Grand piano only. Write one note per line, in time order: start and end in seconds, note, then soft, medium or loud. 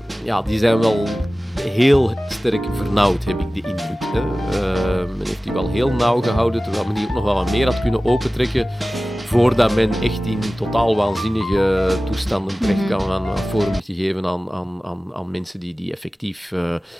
0.47 0.69 C5 medium
0.69 1.17 D3 medium
0.69 1.17 F3 medium
0.69 1.17 C4 medium
0.69 1.18 E4 medium
0.69 0.83 D5 medium
0.86 1.07 E5 medium
1.08 1.20 C5 medium
1.57 1.79 D5 medium
1.79 1.93 F5 medium
1.94 2.16 G5 medium
2.17 2.25 D#5 medium
2.52 3.01 D3 medium
2.52 3.01 G#3 medium
2.52 3.01 A#3 medium
2.52 3.01 F4 medium
3.27 3.39 D#3 medium
3.27 3.39 G3 medium
3.27 3.40 D4 medium
3.27 3.40 G4 medium
3.64 3.78 D5 medium
3.80 4.01 F5 medium
4.01 4.49 D#3 medium
4.01 4.49 G3 medium
4.01 4.49 D4 medium
4.01 4.50 F4 medium
4.01 4.15 A#5 loud
4.16 4.38 A5 medium
4.39 4.52 G5 medium
4.54 4.75 F5 medium
4.74 4.87 G3 medium
4.74 4.87 A#3 medium
4.74 4.87 F4 medium
4.74 4.88 G4 medium
4.74 5.09 D5 medium
5.48 5.96 E3 medium
5.48 5.96 A#3 medium
5.48 5.97 D4 medium
5.48 5.97 A4 medium
5.86 5.99 B4 medium
5.99 6.22 C5 medium
6.22 6.34 F3 medium
6.22 6.35 A3 medium
6.22 6.35 E4 medium
6.22 6.36 G4 medium
6.22 6.36 D5 medium
6.37 6.59 E5 medium
6.58 6.72 F5 medium
6.73 6.96 G5 medium
6.96 7.09 G#5 medium
7.09 7.32 A5 medium
7.33 7.46 G5 medium
7.46 7.67 F3 medium
7.46 7.67 A3 medium
7.46 7.68 E4 medium
7.46 7.68 G4 medium
7.46 7.70 F5 medium
7.70 7.83 E5 loud
7.85 8.07 F#5 medium
8.08 8.16 A5 loud
8.57 8.80 F5 medium
8.81 9.28 D#5 medium
8.92 9.14 F#3 medium
8.92 9.15 A#3 medium
8.92 9.15 C4 medium
8.92 9.15 G#4 medium
9.33 9.66 D5 medium
9.70 10.03 C5 medium
9.91 10.39 F3 medium
9.91 10.39 A#3 medium
9.91 10.39 C4 medium
9.91 10.39 A4 medium
10.64 10.77 E3 medium
10.64 10.77 A#3 medium
10.64 10.77 D4 medium
10.64 10.77 G4 medium
10.79 10.91 D5 medium
10.92 11.04 G5 medium
11.05 11.16 A#5 medium
11.17 11.39 D6 loud
11.41 11.53 C6 medium
11.56 11.77 A#5 medium
11.77 11.85 E5 medium
11.88 12.09 E3 medium
11.88 12.10 A#3 medium
11.88 12.10 D4 medium
11.88 12.10 A4 medium
12.61 12.83 F3 medium
12.61 12.84 A3 medium
12.61 12.84 E4 medium
12.61 12.84 G4 medium
13.02 13.24 E5 medium
13.25 13.37 F5 medium
13.36 13.73 F3 medium
13.36 13.73 A3 soft
13.36 13.73 E4 medium
13.36 13.74 G4 medium
13.36 13.60 D5 medium
13.60 13.73 E5 medium
13.74 13.80 D#5 medium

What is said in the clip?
ja, die zijn wel heel sterk vernauwd, heb ik de indruk. Hè. Uh, men heeft die wel heel nauw gehouden, terwijl men die ook nog wel wat meer had kunnen opentrekken voordat men echt in totaal waanzinnige toestanden terecht mhm. kan aan, aan forum te geven aan, aan, aan, aan mensen die, die, effectief, uh,